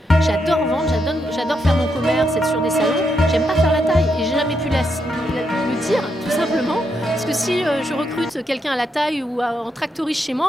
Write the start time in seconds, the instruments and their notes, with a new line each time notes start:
0.09 tanpura D#3, sitar D#4, tabla na, tabla ge
0.50 sitar A#4
0.71 tanpura A#3
0.88 tabla tin, tabla ge
1.26 sitar A#4
1.32 tanpura A#3
1.65 sitar C#4, tabla tin, tabla ge
1.95 tanpura A#2, sitar F#4
2.04 sitar D#4, tabla na
2.23 tabla ke
2.41 sitar A#4, tabla na
2.57 tanpura D#3
2.74 sitar D#4
2.80 sitar C#4
3.18 tanpura A#3, sitar D#4, tabla na, tabla ge
3.55 sitar D#4, tabla ge
3.84 tanpura A#3
3.94 sitar A#4, tabla tin, tabla ge
4.34 sitar C#4, tabla na
4.45 tanpura A#2
4.71 sitar A#3, tabla tin, tabla ge
5.07 tanpura D#3, tabla na
5.13 sitar G#3
5.29 tabla ke
5.49 sitar F#3, tabla na
5.69 tanpura A#3
5.81 sitar G#3
5.88 sitar F#3
6.25 sitar G#3, tabla te
6.32 tanpura A#3
6.64 sitar F#3, tabla te
6.91 tanpura A#2
7.02 sitar G#3, tabla tin
7.43 sitar A#3
7.56 tanpura D#3
7.79 sitar A#4, tabla tin
8.17 tanpura A#3, sitar A#4, tabla na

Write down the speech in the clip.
j'adore vendre, j'adore faire mon commerce, être sur des salons, j'aime pas faire la taille. Et j'ai jamais pu le dire, tout simplement. Parce que si euh, je recrute quelqu'un à la taille ou en tractoriste chez moi,